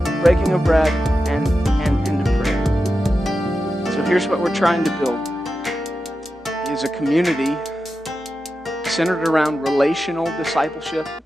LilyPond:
<<
  \new Staff \with { instrumentName = "Ambient pad" } { \time 4/4 \key d \minor \tempo 4 = 150 <d'' f'' a'' d'''>1 | <g' d'' f'' g''>1~ | <g' d'' f'' g''>1 | r1 |
r1 | r1 | r1 | }
  \new Staff \with { instrumentName = "Guzheng" } { \time 4/4 \key d \minor <a a'>4. <bes bes'>8 <a a'>2 | <c' c''>4. <bes bes'>8 <a a'>2 | <g' g''>4. <a a'>8 <bes bes'>4 <g' g''>8 <f' f''>8 | <d' d''>4. <c' c''>8 <bes bes'>2 |
<a a'>4. <bes bes'>8 <a a'>2 | <c' c''>4. <bes bes'>8 <a a'>2 | <g' g''>4. <a a'>8 <bes bes'>4 <g' g''>8 <f' f''>8 | }
  \new Staff \with { instrumentName = "Grand piano" } { \clef bass \time 4/4 \key d \minor <d f d''>8 f8 a8 d'8 d''4 a8 f8 | g,8 f8 g8 bes,8 d'4 g8 f8 | g,8 f8 g8 bes8 d'4 g8 f8 | r1 |
r1 | r1 | r1 | }
  \new Staff \with { instrumentName = "808-style bass" } { \clef bass \time 4/4 \key d \minor r8 d,8 d8 c,4 d,8. f16 d,8 | g,,8 g,4 g,,4 g,4 g,,8 | r1 | r1 |
r1 | r1 | r1 | }
  \new DrumStaff \with { instrumentName = "Drums" } \drummode { \time 4/4 hh8 <hh bd>8 hh8 bd8 <hc hh>8 <hh bd>8 hh8 <hho bd>8 | <hh bd>8 <hh bd>8 hh8 bd8 <hc hh>8 <hh bd>8 hh8 <hh bd>8 | r4 r4 r4 r4 | hh8 hh8 hh4 <hc hh>8 hh8 hh8 hh8 |
hh8 hh8 hh4 <hc hh>8 hh8 hh8 hho8 | hh8 hh8 hh4 <hc hh>8 hh8 hh8 hh8 | r4 r4 hc4 r4 | }
>>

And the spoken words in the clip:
breaking of bread, and, and, and to prayer. So here's what we're trying to build is a community centered around relational discipleship.